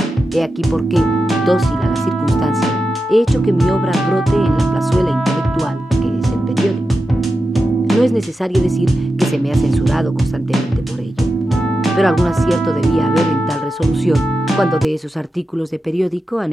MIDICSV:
0, 0, Header, 1, 4, 480
1, 0, Start_track
1, 0, Key_signature, 0, "minor"
1, 0, Tempo, 659341
1, 464, Time_signature, 4, 2, 24, 8
1, 10809, End_track
2, 0, Start_track
2, 0, Title_t, "Muted trumpet"
2, 0, Program_c, 0, 59
2, 690, Note_on_c, 0, 69, 85
2, 912, Note_off_c, 0, 69, 0
2, 943, Note_on_c, 0, 67, 87
2, 1159, Note_off_c, 0, 67, 0
2, 1188, Note_on_c, 0, 64, 85
2, 1637, Note_off_c, 0, 64, 0
2, 1674, Note_on_c, 0, 69, 91
2, 2360, Note_off_c, 0, 69, 0
2, 2618, Note_on_c, 0, 69, 82
2, 2837, Note_off_c, 0, 69, 0
2, 2872, Note_on_c, 0, 67, 90
2, 3084, Note_off_c, 0, 67, 0
2, 3102, Note_on_c, 0, 64, 80
2, 3554, Note_off_c, 0, 64, 0
2, 3586, Note_on_c, 0, 64, 88
2, 4276, Note_off_c, 0, 64, 0
2, 8372, Note_on_c, 0, 69, 82
2, 8593, Note_off_c, 0, 69, 0
2, 8623, Note_on_c, 0, 67, 89
2, 8839, Note_off_c, 0, 67, 0
2, 8866, Note_on_c, 0, 64, 85
2, 9316, Note_off_c, 0, 64, 0
2, 9354, Note_on_c, 0, 69, 92
2, 10040, Note_off_c, 0, 69, 0
2, 10297, Note_on_c, 0, 69, 84
2, 10516, Note_off_c, 0, 69, 0
2, 10548, Note_on_c, 0, 67, 90
2, 10762, Note_off_c, 0, 67, 0
2, 10781, Note_on_c, 0, 64, 82
2, 10809, Note_off_c, 0, 64, 0
2, 10809, End_track
3, 0, Start_track
3, 0, Title_t, "Tine electric piano"
3, 0, Program_c, 1, 4
3, 0, Note_on_c, 1, 57, 88
3, 0, Note_on_c, 1, 59, 89
3, 0, Note_on_c, 1, 62, 86
3, 0, Note_on_c, 1, 64, 107
3, 403, Note_off_c, 1, 57, 0
3, 404, Note_off_c, 1, 59, 0
3, 407, Note_off_c, 1, 62, 0
3, 409, Note_off_c, 1, 64, 0
3, 455, Note_on_c, 1, 45, 89
3, 459, Note_on_c, 1, 55, 87
3, 461, Note_on_c, 1, 59, 84
3, 465, Note_on_c, 1, 60, 79
3, 468, Note_on_c, 1, 64, 100
3, 684, Note_off_c, 1, 45, 0
3, 686, Note_off_c, 1, 55, 0
3, 687, Note_off_c, 1, 59, 0
3, 689, Note_off_c, 1, 60, 0
3, 690, Note_off_c, 1, 64, 0
3, 694, Note_on_c, 1, 45, 98
3, 696, Note_on_c, 1, 55, 86
3, 699, Note_on_c, 1, 59, 92
3, 702, Note_on_c, 1, 60, 85
3, 706, Note_on_c, 1, 64, 106
3, 1264, Note_off_c, 1, 45, 0
3, 1265, Note_off_c, 1, 55, 0
3, 1267, Note_off_c, 1, 59, 0
3, 1268, Note_off_c, 1, 60, 0
3, 1270, Note_off_c, 1, 64, 0
3, 1314, Note_on_c, 1, 45, 87
3, 1317, Note_on_c, 1, 55, 78
3, 1321, Note_on_c, 1, 59, 89
3, 1323, Note_on_c, 1, 60, 87
3, 1326, Note_on_c, 1, 64, 107
3, 1634, Note_off_c, 1, 45, 0
3, 1636, Note_off_c, 1, 55, 0
3, 1638, Note_off_c, 1, 59, 0
3, 1639, Note_off_c, 1, 60, 0
3, 1640, Note_off_c, 1, 64, 0
3, 1654, Note_on_c, 1, 45, 101
3, 1658, Note_on_c, 1, 55, 91
3, 1661, Note_on_c, 1, 59, 90
3, 1664, Note_on_c, 1, 60, 99
3, 1667, Note_on_c, 1, 64, 106
3, 2108, Note_off_c, 1, 45, 0
3, 2109, Note_off_c, 1, 55, 0
3, 2111, Note_off_c, 1, 59, 0
3, 2113, Note_off_c, 1, 60, 0
3, 2114, Note_off_c, 1, 64, 0
3, 2376, Note_on_c, 1, 48, 94
3, 2379, Note_on_c, 1, 55, 88
3, 2382, Note_on_c, 1, 59, 86
3, 2385, Note_on_c, 1, 62, 82
3, 2388, Note_on_c, 1, 64, 110
3, 3053, Note_off_c, 1, 48, 0
3, 3055, Note_off_c, 1, 55, 0
3, 3056, Note_off_c, 1, 59, 0
3, 3057, Note_off_c, 1, 62, 0
3, 3059, Note_off_c, 1, 64, 0
3, 3102, Note_on_c, 1, 48, 95
3, 3105, Note_on_c, 1, 55, 88
3, 3108, Note_on_c, 1, 59, 87
3, 3111, Note_on_c, 1, 62, 87
3, 3115, Note_on_c, 1, 64, 111
3, 4225, Note_off_c, 1, 48, 0
3, 4226, Note_off_c, 1, 55, 0
3, 4227, Note_off_c, 1, 59, 0
3, 4229, Note_off_c, 1, 62, 0
3, 4231, Note_off_c, 1, 64, 0
3, 4295, Note_on_c, 1, 45, 90
3, 4299, Note_on_c, 1, 55, 91
3, 4302, Note_on_c, 1, 59, 83
3, 4305, Note_on_c, 1, 60, 79
3, 4308, Note_on_c, 1, 64, 101
3, 4524, Note_off_c, 1, 45, 0
3, 4526, Note_off_c, 1, 55, 0
3, 4527, Note_off_c, 1, 59, 0
3, 4529, Note_off_c, 1, 60, 0
3, 4530, Note_off_c, 1, 64, 0
3, 4533, Note_on_c, 1, 45, 96
3, 4536, Note_on_c, 1, 55, 88
3, 4539, Note_on_c, 1, 59, 89
3, 4543, Note_on_c, 1, 60, 90
3, 4546, Note_on_c, 1, 64, 108
3, 5104, Note_off_c, 1, 45, 0
3, 5105, Note_off_c, 1, 55, 0
3, 5107, Note_off_c, 1, 59, 0
3, 5109, Note_off_c, 1, 60, 0
3, 5110, Note_off_c, 1, 64, 0
3, 5155, Note_on_c, 1, 45, 86
3, 5158, Note_on_c, 1, 55, 84
3, 5162, Note_on_c, 1, 59, 93
3, 5164, Note_on_c, 1, 60, 86
3, 5167, Note_on_c, 1, 64, 111
3, 5475, Note_off_c, 1, 45, 0
3, 5476, Note_off_c, 1, 55, 0
3, 5478, Note_off_c, 1, 59, 0
3, 5480, Note_off_c, 1, 60, 0
3, 5481, Note_off_c, 1, 64, 0
3, 5495, Note_on_c, 1, 45, 101
3, 5498, Note_on_c, 1, 55, 94
3, 5501, Note_on_c, 1, 59, 88
3, 5504, Note_on_c, 1, 60, 102
3, 5507, Note_on_c, 1, 64, 101
3, 5948, Note_off_c, 1, 45, 0
3, 5950, Note_off_c, 1, 55, 0
3, 5951, Note_off_c, 1, 59, 0
3, 5953, Note_off_c, 1, 60, 0
3, 5954, Note_off_c, 1, 64, 0
3, 6216, Note_on_c, 1, 48, 96
3, 6219, Note_on_c, 1, 55, 87
3, 6221, Note_on_c, 1, 59, 87
3, 6225, Note_on_c, 1, 62, 81
3, 6228, Note_on_c, 1, 64, 109
3, 6893, Note_off_c, 1, 48, 0
3, 6895, Note_off_c, 1, 55, 0
3, 6896, Note_off_c, 1, 59, 0
3, 6898, Note_off_c, 1, 62, 0
3, 6899, Note_off_c, 1, 64, 0
3, 6940, Note_on_c, 1, 48, 94
3, 6942, Note_on_c, 1, 55, 89
3, 6945, Note_on_c, 1, 59, 86
3, 6949, Note_on_c, 1, 62, 88
3, 6952, Note_on_c, 1, 64, 106
3, 8064, Note_off_c, 1, 48, 0
3, 8065, Note_off_c, 1, 55, 0
3, 8066, Note_off_c, 1, 59, 0
3, 8068, Note_off_c, 1, 62, 0
3, 8070, Note_off_c, 1, 64, 0
3, 8135, Note_on_c, 1, 45, 87
3, 8138, Note_on_c, 1, 55, 89
3, 8141, Note_on_c, 1, 59, 85
3, 8145, Note_on_c, 1, 60, 77
3, 8147, Note_on_c, 1, 64, 101
3, 8364, Note_off_c, 1, 45, 0
3, 8365, Note_off_c, 1, 55, 0
3, 8367, Note_off_c, 1, 59, 0
3, 8369, Note_off_c, 1, 60, 0
3, 8370, Note_off_c, 1, 64, 0
3, 8374, Note_on_c, 1, 45, 96
3, 8377, Note_on_c, 1, 55, 84
3, 8379, Note_on_c, 1, 59, 93
3, 8383, Note_on_c, 1, 60, 87
3, 8386, Note_on_c, 1, 64, 107
3, 8944, Note_off_c, 1, 45, 0
3, 8946, Note_off_c, 1, 55, 0
3, 8947, Note_off_c, 1, 59, 0
3, 8949, Note_off_c, 1, 60, 0
3, 8950, Note_off_c, 1, 64, 0
3, 8994, Note_on_c, 1, 45, 84
3, 8997, Note_on_c, 1, 55, 84
3, 9000, Note_on_c, 1, 59, 87
3, 9003, Note_on_c, 1, 60, 86
3, 9006, Note_on_c, 1, 64, 109
3, 9314, Note_off_c, 1, 45, 0
3, 9316, Note_off_c, 1, 55, 0
3, 9317, Note_off_c, 1, 59, 0
3, 9319, Note_off_c, 1, 60, 0
3, 9320, Note_off_c, 1, 64, 0
3, 9334, Note_on_c, 1, 45, 103
3, 9338, Note_on_c, 1, 55, 92
3, 9340, Note_on_c, 1, 59, 90
3, 9344, Note_on_c, 1, 60, 98
3, 9346, Note_on_c, 1, 64, 104
3, 9788, Note_off_c, 1, 45, 0
3, 9789, Note_off_c, 1, 55, 0
3, 9791, Note_off_c, 1, 59, 0
3, 9793, Note_off_c, 1, 60, 0
3, 9794, Note_off_c, 1, 64, 0
3, 10057, Note_on_c, 1, 48, 93
3, 10060, Note_on_c, 1, 55, 90
3, 10062, Note_on_c, 1, 59, 90
3, 10066, Note_on_c, 1, 62, 82
3, 10069, Note_on_c, 1, 64, 108
3, 10733, Note_off_c, 1, 48, 0
3, 10735, Note_off_c, 1, 55, 0
3, 10736, Note_off_c, 1, 59, 0
3, 10738, Note_off_c, 1, 62, 0
3, 10739, Note_off_c, 1, 64, 0
3, 10779, Note_on_c, 1, 48, 97
3, 10783, Note_on_c, 1, 55, 90
3, 10785, Note_on_c, 1, 59, 87
3, 10809, Note_off_c, 1, 48, 0
3, 10809, Note_off_c, 1, 55, 0
3, 10809, Note_off_c, 1, 59, 0
3, 10809, End_track
4, 0, Start_track
4, 0, Title_t, "Drums"
4, 124, Note_on_c, 9, 36, 95
4, 197, Note_off_c, 9, 36, 0
4, 230, Note_on_c, 9, 42, 69
4, 303, Note_off_c, 9, 42, 0
4, 463, Note_on_c, 9, 36, 121
4, 463, Note_on_c, 9, 42, 103
4, 535, Note_off_c, 9, 36, 0
4, 536, Note_off_c, 9, 42, 0
4, 699, Note_on_c, 9, 36, 99
4, 700, Note_on_c, 9, 42, 81
4, 772, Note_off_c, 9, 36, 0
4, 773, Note_off_c, 9, 42, 0
4, 940, Note_on_c, 9, 42, 107
4, 949, Note_on_c, 9, 38, 124
4, 1013, Note_off_c, 9, 42, 0
4, 1022, Note_off_c, 9, 38, 0
4, 1183, Note_on_c, 9, 36, 103
4, 1184, Note_on_c, 9, 42, 77
4, 1255, Note_off_c, 9, 36, 0
4, 1256, Note_off_c, 9, 42, 0
4, 1326, Note_on_c, 9, 36, 89
4, 1399, Note_off_c, 9, 36, 0
4, 1425, Note_on_c, 9, 42, 93
4, 1497, Note_off_c, 9, 42, 0
4, 1659, Note_on_c, 9, 42, 74
4, 1664, Note_on_c, 9, 36, 98
4, 1732, Note_off_c, 9, 42, 0
4, 1736, Note_off_c, 9, 36, 0
4, 1908, Note_on_c, 9, 42, 93
4, 1912, Note_on_c, 9, 38, 111
4, 1981, Note_off_c, 9, 42, 0
4, 1984, Note_off_c, 9, 38, 0
4, 2150, Note_on_c, 9, 42, 71
4, 2223, Note_off_c, 9, 42, 0
4, 2384, Note_on_c, 9, 36, 121
4, 2385, Note_on_c, 9, 42, 103
4, 2457, Note_off_c, 9, 36, 0
4, 2458, Note_off_c, 9, 42, 0
4, 2621, Note_on_c, 9, 36, 94
4, 2623, Note_on_c, 9, 42, 78
4, 2694, Note_off_c, 9, 36, 0
4, 2696, Note_off_c, 9, 42, 0
4, 2863, Note_on_c, 9, 42, 104
4, 2872, Note_on_c, 9, 38, 121
4, 2935, Note_off_c, 9, 42, 0
4, 2945, Note_off_c, 9, 38, 0
4, 3103, Note_on_c, 9, 36, 100
4, 3105, Note_on_c, 9, 42, 76
4, 3176, Note_off_c, 9, 36, 0
4, 3178, Note_off_c, 9, 42, 0
4, 3247, Note_on_c, 9, 36, 92
4, 3320, Note_off_c, 9, 36, 0
4, 3340, Note_on_c, 9, 36, 91
4, 3346, Note_on_c, 9, 42, 94
4, 3413, Note_off_c, 9, 36, 0
4, 3419, Note_off_c, 9, 42, 0
4, 3581, Note_on_c, 9, 42, 78
4, 3585, Note_on_c, 9, 36, 94
4, 3654, Note_off_c, 9, 42, 0
4, 3657, Note_off_c, 9, 36, 0
4, 3829, Note_on_c, 9, 42, 92
4, 3832, Note_on_c, 9, 38, 107
4, 3902, Note_off_c, 9, 42, 0
4, 3905, Note_off_c, 9, 38, 0
4, 3965, Note_on_c, 9, 36, 97
4, 4038, Note_off_c, 9, 36, 0
4, 4071, Note_on_c, 9, 42, 72
4, 4144, Note_off_c, 9, 42, 0
4, 4304, Note_on_c, 9, 36, 122
4, 4306, Note_on_c, 9, 42, 106
4, 4377, Note_off_c, 9, 36, 0
4, 4379, Note_off_c, 9, 42, 0
4, 4541, Note_on_c, 9, 36, 98
4, 4543, Note_on_c, 9, 42, 83
4, 4613, Note_off_c, 9, 36, 0
4, 4616, Note_off_c, 9, 42, 0
4, 4782, Note_on_c, 9, 42, 104
4, 4791, Note_on_c, 9, 38, 123
4, 4855, Note_off_c, 9, 42, 0
4, 4864, Note_off_c, 9, 38, 0
4, 5023, Note_on_c, 9, 36, 100
4, 5024, Note_on_c, 9, 42, 77
4, 5096, Note_off_c, 9, 36, 0
4, 5097, Note_off_c, 9, 42, 0
4, 5167, Note_on_c, 9, 36, 89
4, 5239, Note_off_c, 9, 36, 0
4, 5266, Note_on_c, 9, 42, 91
4, 5339, Note_off_c, 9, 42, 0
4, 5500, Note_on_c, 9, 42, 76
4, 5504, Note_on_c, 9, 36, 91
4, 5572, Note_off_c, 9, 42, 0
4, 5577, Note_off_c, 9, 36, 0
4, 5748, Note_on_c, 9, 42, 93
4, 5752, Note_on_c, 9, 38, 109
4, 5821, Note_off_c, 9, 42, 0
4, 5824, Note_off_c, 9, 38, 0
4, 5989, Note_on_c, 9, 42, 73
4, 6062, Note_off_c, 9, 42, 0
4, 6223, Note_on_c, 9, 36, 124
4, 6224, Note_on_c, 9, 42, 103
4, 6296, Note_off_c, 9, 36, 0
4, 6297, Note_off_c, 9, 42, 0
4, 6459, Note_on_c, 9, 36, 96
4, 6462, Note_on_c, 9, 42, 81
4, 6532, Note_off_c, 9, 36, 0
4, 6535, Note_off_c, 9, 42, 0
4, 6700, Note_on_c, 9, 42, 106
4, 6710, Note_on_c, 9, 38, 121
4, 6773, Note_off_c, 9, 42, 0
4, 6782, Note_off_c, 9, 38, 0
4, 6942, Note_on_c, 9, 36, 99
4, 6943, Note_on_c, 9, 46, 54
4, 7015, Note_off_c, 9, 36, 0
4, 7016, Note_off_c, 9, 46, 0
4, 7086, Note_on_c, 9, 36, 87
4, 7159, Note_off_c, 9, 36, 0
4, 7179, Note_on_c, 9, 36, 88
4, 7185, Note_on_c, 9, 42, 91
4, 7252, Note_off_c, 9, 36, 0
4, 7258, Note_off_c, 9, 42, 0
4, 7419, Note_on_c, 9, 42, 75
4, 7423, Note_on_c, 9, 36, 94
4, 7492, Note_off_c, 9, 42, 0
4, 7496, Note_off_c, 9, 36, 0
4, 7668, Note_on_c, 9, 42, 93
4, 7671, Note_on_c, 9, 38, 109
4, 7741, Note_off_c, 9, 42, 0
4, 7744, Note_off_c, 9, 38, 0
4, 7805, Note_on_c, 9, 36, 95
4, 7877, Note_off_c, 9, 36, 0
4, 7911, Note_on_c, 9, 42, 75
4, 7984, Note_off_c, 9, 42, 0
4, 8143, Note_on_c, 9, 36, 121
4, 8145, Note_on_c, 9, 42, 103
4, 8216, Note_off_c, 9, 36, 0
4, 8218, Note_off_c, 9, 42, 0
4, 8380, Note_on_c, 9, 36, 96
4, 8383, Note_on_c, 9, 42, 80
4, 8453, Note_off_c, 9, 36, 0
4, 8456, Note_off_c, 9, 42, 0
4, 8620, Note_on_c, 9, 26, 74
4, 8622, Note_on_c, 9, 42, 108
4, 8631, Note_on_c, 9, 38, 127
4, 8693, Note_off_c, 9, 26, 0
4, 8695, Note_off_c, 9, 42, 0
4, 8704, Note_off_c, 9, 38, 0
4, 8863, Note_on_c, 9, 36, 100
4, 8865, Note_on_c, 9, 42, 78
4, 8936, Note_off_c, 9, 36, 0
4, 8938, Note_off_c, 9, 42, 0
4, 9007, Note_on_c, 9, 36, 86
4, 9080, Note_off_c, 9, 36, 0
4, 9106, Note_on_c, 9, 42, 93
4, 9179, Note_off_c, 9, 42, 0
4, 9341, Note_on_c, 9, 42, 77
4, 9345, Note_on_c, 9, 36, 93
4, 9414, Note_off_c, 9, 42, 0
4, 9417, Note_off_c, 9, 36, 0
4, 9583, Note_on_c, 9, 26, 72
4, 9589, Note_on_c, 9, 42, 93
4, 9593, Note_on_c, 9, 38, 108
4, 9656, Note_off_c, 9, 26, 0
4, 9662, Note_off_c, 9, 42, 0
4, 9666, Note_off_c, 9, 38, 0
4, 9830, Note_on_c, 9, 42, 73
4, 9903, Note_off_c, 9, 42, 0
4, 10064, Note_on_c, 9, 36, 122
4, 10065, Note_on_c, 9, 42, 101
4, 10137, Note_off_c, 9, 36, 0
4, 10138, Note_off_c, 9, 42, 0
4, 10301, Note_on_c, 9, 36, 94
4, 10303, Note_on_c, 9, 42, 82
4, 10373, Note_off_c, 9, 36, 0
4, 10376, Note_off_c, 9, 42, 0
4, 10539, Note_on_c, 9, 26, 77
4, 10542, Note_on_c, 9, 42, 108
4, 10552, Note_on_c, 9, 38, 125
4, 10612, Note_off_c, 9, 26, 0
4, 10615, Note_off_c, 9, 42, 0
4, 10624, Note_off_c, 9, 38, 0
4, 10784, Note_on_c, 9, 36, 102
4, 10784, Note_on_c, 9, 42, 79
4, 10809, Note_off_c, 9, 36, 0
4, 10809, Note_off_c, 9, 42, 0
4, 10809, End_track
0, 0, End_of_file